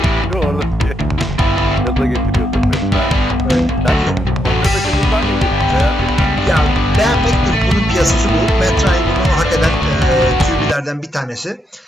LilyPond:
<<
  \new Staff \with { instrumentName = "Overdriven electric guitar" } { \time 4/4 \key g \lydian \tempo 4 = 157 <a, e g>8 <a, e>8 <a, e>8 <a, e>8 <a, e>8 <a, e>8 <a, e>8 <g b e'>8 | <g b e'>8 <g b>8 <g b>8 <g b>8 <g b>8 <g b>8 <g b>8 <g b e'>8 | <g b d'>8 <g b>8 <g b>8 <g b>8 <d fis a>8 <d fis>8 <d fis>8 <d fis a>8 | g8 d'8 b8 d'8 g'8 b8 d'8 b8 |
g8 d'8 b8 d'8 g'8 b8 d'8 a8 | a8 e'8 b8 e'8 a'8 b8 e'8 b8 | d8 d'8 a8 d'8 fis'8 a8 d'8 a8 | }
  \new Staff \with { instrumentName = "Fingered electric bass" } { \clef bass \time 4/4 \key g \lydian a,,8 r8 fis,8 r16 a,,8 r16 d,8 r16 fis,,16 g,,8~ | g,,4 cis,8 r16 g,,8 r16 g,,8 r16 g,8 r16 | g,,8 r8 e,8 r16 g,,16 d,8 fis,8 b,,8 a,,8 | g,,8 r16 cis,8 r16 g,8 r16 g,,8 cis,8 r16 e,,16 r16 |
cis,8 r16 d,8. g,,8. d,16 e,,8. e,16 a,,8~ | a,,8. cis,8 r16 a,8 r16 a,,8 cis,8 r16 fis,,16 r16 | d,8 r16 a,,8. d,8. a,,16 e,,8 fis,,8 a,,8 | }
  \new DrumStaff \with { instrumentName = "Drums" } \drummode { \time 4/4 <bd tomfh>8 toml16 tomfh16 r8 tomfh8 <bd tomfh>8 tomfh16 <tomfh toml>16 <sn toml>8 <bd toml>8 | tomfh8 toml16 tomfh16 r8 tomfh8 <bd tomfh>8 tomfh16 <tomfh toml>16 <sn toml>8 <bd toml>8 | <bd tomfh>8 <tomfh toml>16 tomfh16 sn16 tomfh16 tomfh8 <bd tomfh>8. <tomfh toml>16 r16 tomfh16 toml8 | <cymc bd tomfh>8 toml16 tomfh16 bd16 tomfh16 tomfh8 <bd tomfh>8 <tomfh toml>16 tomfh16 bd8. tomfh16 |
<bd tomfh>8 toml16 tomfh16 bd16 tomfh16 tomfh8 <bd tomfh>8 <tomfh toml>16 tomfh16 bd8. tomfh16 | <bd tomfh>8 toml16 tomfh16 bd16 tomfh16 tomfh8 <bd tomfh>8 <tomfh toml>16 tomfh16 bd8. tomfh16 | <bd tomfh>16 tomfh16 toml16 tomfh16 <bd sn>16 tomfh16 tomfh16 toml16 <bd tomfh>16 tomfh16 <tomfh toml>16 tomfh16 <bd sn toml>4 | }
>>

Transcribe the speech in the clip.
orada diye. Gaza getiriyordur Matt Ryan'ı. Öyle. Sen kontrat açısından ne diyorsun? Beğendin mi? Ya beğenmek değil. Bunun piyasası bu. Matt Ryan bunu hak eden e, QB'lerden bir tanesi.